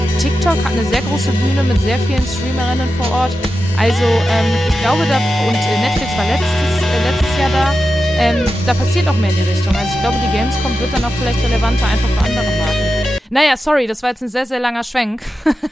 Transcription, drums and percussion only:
0.08 ride
0.50 ride
0.92 snare, ride
1.34 ride
1.76 kick, ride
2.17 kick, ride
2.59 ride
3.01 snare, ride
3.43 snare, ride
3.85 ride
4.27 ride
4.69 kick, ride
5.11 ride
5.53 ride
5.95 snare, ride
6.37 ride
6.79 ride
7.20 kick, ride
7.62 ride
8.04 ride
8.46 snare, ride
8.87 ride
9.29 ride
9.71 kick, ride
10.12 ride
10.54 ride
10.95 snare, ride
11.37 ride
11.78 ride
12.20 kick, ride
12.62 ride
13.04 ride

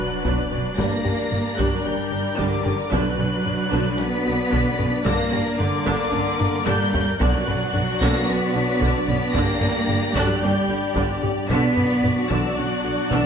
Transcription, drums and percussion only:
0.25 taiko
0.52 taiko low-mid
0.79 taiko
1.05 taiko low-mid
1.32 taiko low-mid
1.59 taiko
2.39 taiko
2.66 taiko low-mid
2.93 taiko
3.19 taiko low-mid
3.45 taiko low-mid
3.73 taiko
4.53 taiko
4.79 taiko low-mid
5.06 taiko
5.33 taiko low-mid
5.60 taiko low-mid
5.87 taiko
6.41 taiko low-mid
6.67 taiko low-mid
6.94 taiko low
7.21 taiko
7.48 taiko low-mid
7.74 taiko low-mid
8.01 taiko
8.82 taiko
9.08 taiko low-mid
9.35 taiko
9.62 taiko low-mid
9.89 taiko low-mid
10.15 taiko
10.96 taiko
11.23 taiko low-mid
11.50 taiko
11.77 taiko low-mid
12.04 taiko low-mid
12.31 taiko
13.11 taiko

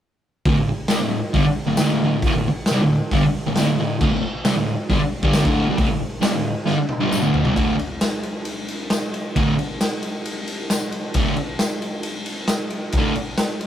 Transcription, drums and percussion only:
0.45 kick, open hi-hat
0.88 snare, open hi-hat, tambourine
1.34 kick, open hi-hat
1.77 snare, open hi-hat, tambourine
2.22 kick, open hi-hat
2.66 snare, open hi-hat, tambourine
3.11 kick, open hi-hat
3.56 snare, open hi-hat, tambourine
4.01 kick, crash
4.45 snare, open hi-hat, tambourine
4.90 kick, open hi-hat
5.23 kick
5.33 snare, open hi-hat, tambourine
5.45 kick
5.78 kick, open hi-hat
6.22 snare, open hi-hat, tambourine
6.66 snare
6.89 high tom
7.00 high tom
7.11 mid tom, tambourine
7.34 floor tom
7.45 floor tom
7.56 kick, ride
7.79 ride
8.01 snare, ride, tambourine
8.23 ride
8.45 ride
8.68 ride
8.90 snare, ride, tambourine
9.14 ride
9.36 kick, ride
9.59 ride
9.81 snare, ride, tambourine
9.92 snare
10.03 ride
10.26 ride
10.48 ride
10.70 snare, ride, tambourine
10.92 ride
11.14 kick, ride
11.37 ride
11.59 snare, ride, tambourine
11.71 snare
11.82 ride
12.03 ride
12.26 ride
12.48 snare, ride, tambourine
12.70 ride
12.92 kick, ride
13.15 ride
13.38 snare, ride, tambourine
13.49 snare
13.61 ride

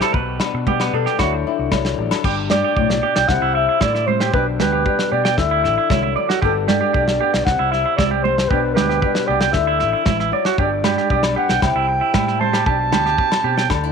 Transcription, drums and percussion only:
0.01 snare, low agogo
0.14 kick, muted conga
0.40 snare, muted conga, low agogo
0.67 kick, high conga
0.80 snare, low agogo
1.06 snare
1.19 kick, snare, muted conga, low agogo
1.72 kick, snare, high conga, low conga, low agogo
1.85 snare
1.99 muted conga
2.11 snare, low agogo
2.24 kick, crash, muted conga
2.50 snare, muted conga, high conga
2.77 kick
2.90 snare
3.16 snare
3.28 kick, snare, muted conga
3.81 kick, snare, high conga
3.95 snare
4.08 muted conga, high conga
4.21 snare
4.34 kick
4.60 snare, muted conga, high conga
4.86 kick
4.99 snare
5.25 snare
5.38 kick, snare, muted conga
5.64 snare
5.90 kick, snare, high conga, low conga
6.17 muted conga
6.30 snare
6.42 kick, muted conga
6.68 snare, muted conga, high conga
6.94 kick
7.08 snare
7.34 snare
7.47 kick, snare, muted conga
7.73 snare
7.99 kick, snare, high conga
8.25 muted conga, high conga
8.38 snare
8.51 kick, muted conga
8.77 snare, muted conga, high conga
8.90 snare
9.02 kick
9.15 snare
9.41 snare
9.53 kick, snare, muted conga
9.79 snare
10.06 kick, snare, high conga, low conga
10.19 snare
10.33 muted conga
10.45 snare
10.58 kick, muted conga
10.84 snare, muted conga, high conga, low agogo
10.97 snare
11.10 kick
11.23 snare, low agogo
11.49 snare
11.62 kick, snare, muted conga, low agogo
12.14 kick, snare, high conga, low agogo
12.27 snare
12.41 muted conga, high conga
12.53 snare, low agogo
12.66 kick, muted conga
12.92 snare, muted conga, high conga, low agogo
13.06 snare
13.18 kick
13.32 snare, low agogo
13.58 snare
13.70 kick, snare, muted conga, low agogo

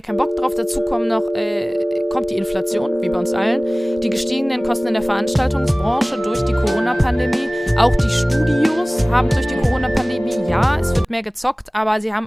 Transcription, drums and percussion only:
5.35 kick, closed hi-hat
5.68 kick, closed hi-hat, shaker
6.01 snare, closed hi-hat
6.35 shaker
6.67 closed hi-hat
7.00 kick, shaker
7.33 snare, closed hi-hat
7.68 shaker
7.99 kick, closed hi-hat
8.31 closed hi-hat, shaker
8.65 snare, closed hi-hat
8.99 shaker
9.31 kick, closed hi-hat
9.64 kick, shaker
9.97 snare, closed hi-hat
10.31 shaker
10.63 kick, closed hi-hat
10.95 kick, closed hi-hat, shaker

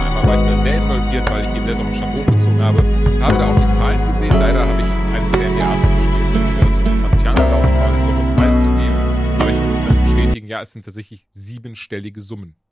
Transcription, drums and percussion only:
0.24 cajon bass
0.76 cajon slap
1.27 cajon slap
1.77 cajon slap
2.28 cajon bass
2.78 cajon bass
3.06 cajon bass
3.30 cajon slap
3.57 cajon bass
3.80 cajon slap
4.31 cajon bass
5.34 cajon slap
5.84 cajon bass
6.35 cajon slap
6.62 cajon bass
6.85 cajon slap
7.13 cajon bass
7.37 cajon slap
7.64 cajon bass
7.87 cajon slap
8.38 cajon bass
8.90 cajon slap
9.41 cajon slap
9.90 cajon bass

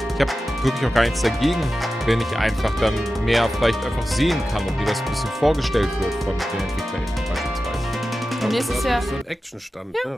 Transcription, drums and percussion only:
0.00 closed hi-hat
0.10 kick, closed hi-hat
0.29 clap, closed hi-hat
0.38 closed hi-hat
0.48 kick, closed hi-hat
0.58 closed hi-hat
0.67 closed hi-hat
0.77 closed hi-hat
0.86 kick
0.96 closed hi-hat
1.05 kick, closed hi-hat
1.15 closed hi-hat
1.24 clap, closed hi-hat
1.34 kick, closed hi-hat
1.44 closed hi-hat
1.53 closed hi-hat
1.62 kick, open hi-hat
1.82 clap, closed hi-hat
1.91 closed hi-hat
2.01 kick, closed hi-hat
2.11 closed hi-hat
2.20 closed hi-hat
2.29 closed hi-hat
2.39 kick
2.49 closed hi-hat
2.58 kick, closed hi-hat
2.68 closed hi-hat
2.77 kick, closed hi-hat
2.87 closed hi-hat
2.96 closed hi-hat
3.06 closed hi-hat
3.15 kick, closed hi-hat
3.35 clap, closed hi-hat
3.44 closed hi-hat
3.54 kick, closed hi-hat
3.63 closed hi-hat
3.73 closed hi-hat
3.82 closed hi-hat
3.92 kick
4.02 closed hi-hat
4.11 kick, closed hi-hat
4.21 closed hi-hat
4.30 clap, closed hi-hat
4.40 kick, closed hi-hat
4.49 closed hi-hat
4.59 closed hi-hat
4.68 kick, closed hi-hat
4.87 clap, closed hi-hat
4.97 closed hi-hat
5.07 kick, closed hi-hat
5.16 closed hi-hat
5.26 closed hi-hat
5.35 closed hi-hat
5.45 kick
5.54 closed hi-hat
5.64 kick, closed hi-hat
5.73 closed hi-hat
5.83 kick, closed hi-hat
5.93 closed hi-hat
6.02 closed hi-hat
6.12 closed hi-hat
6.21 kick, closed hi-hat
6.40 clap, closed hi-hat
6.50 closed hi-hat
6.59 kick, closed hi-hat
6.69 closed hi-hat
6.79 closed hi-hat
6.88 closed hi-hat
6.98 kick
7.07 closed hi-hat
7.17 kick, closed hi-hat
7.26 closed hi-hat
7.36 clap, closed hi-hat
7.45 kick, closed hi-hat
7.55 closed hi-hat
7.65 closed hi-hat
7.74 kick, open hi-hat
7.93 snare, closed hi-hat
8.03 snare, closed hi-hat
8.12 snare, closed hi-hat
8.22 snare, closed hi-hat
8.31 snare, closed hi-hat
8.41 snare, closed hi-hat
8.51 snare
8.60 snare, closed hi-hat
8.70 kick
8.89 kick

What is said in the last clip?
Ich habe wirklich auch gar nichts dagegen, wenn ich einfach dann mehr vielleicht einfach sehen kann und mir das ein bisschen vorgestellt wird von den EntwicklerInnen beispielsweise. Und Aber nächstes du hast Jahr- wirklich so einen Actionstand, ne?